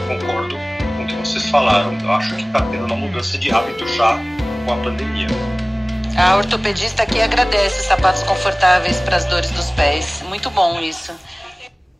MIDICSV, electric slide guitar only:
0, 0, Header, 1, 2, 480
1, 0, Start_track
1, 0, Tempo, 598205
1, 2085, Time_signature, 12, 3, 24, 8
1, 8500, End_track
2, 0, Start_track
2, 0, Title_t, "Electric slide guitar"
2, 0, Program_c, 0, 29
2, 0, Note_on_c, 0, 69, 66
2, 165, Note_off_c, 0, 69, 0
2, 185, Note_on_c, 0, 65, 66
2, 408, Note_off_c, 0, 65, 0
2, 438, Note_on_c, 0, 62, 73
2, 655, Note_off_c, 0, 62, 0
2, 667, Note_on_c, 0, 57, 75
2, 1122, Note_off_c, 0, 57, 0
2, 1156, Note_on_c, 0, 57, 79
2, 2549, Note_off_c, 0, 57, 0
2, 2819, Note_on_c, 0, 69, 80
2, 3045, Note_off_c, 0, 69, 0
2, 3059, Note_on_c, 0, 65, 70
2, 3285, Note_off_c, 0, 65, 0
2, 3295, Note_on_c, 0, 62, 75
2, 3523, Note_off_c, 0, 62, 0
2, 3542, Note_on_c, 0, 57, 76
2, 3999, Note_off_c, 0, 57, 0
2, 4016, Note_on_c, 0, 57, 78
2, 5419, Note_off_c, 0, 57, 0
2, 5706, Note_on_c, 0, 62, 78
2, 5929, Note_off_c, 0, 62, 0
2, 5953, Note_on_c, 0, 69, 78
2, 6172, Note_off_c, 0, 69, 0
2, 6194, Note_on_c, 0, 72, 84
2, 6413, Note_off_c, 0, 72, 0
2, 6434, Note_on_c, 0, 74, 64
2, 6651, Note_off_c, 0, 74, 0
2, 6661, Note_on_c, 0, 74, 81
2, 7585, Note_off_c, 0, 74, 0
2, 8500, End_track
0, 0, End_of_file